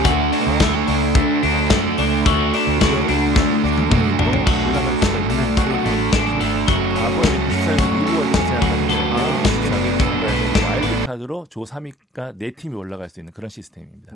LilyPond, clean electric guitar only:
\new Staff \with { instrumentName = "Clean electric guitar" } { \time 4/4 \key d \major \tempo 4 = 108 <a fis'>8 d'8 e'16 fis'16 d'8 a8 d'8 a8 d'8 | <a fis'>8 d'8 fis'8 d'8 a8 d'8 a8 d'8 | \key b \minor <a fis'>8 d'8 a8 d'8 fis'8 a8 d'8 a8 | <fis fis'>8 cis'8 a8 cis'8 fis'8 a8 cis'8 fis8 |
<fis a'>8 d'8 b8 d'8 a'8 b8 d'8 b8 | }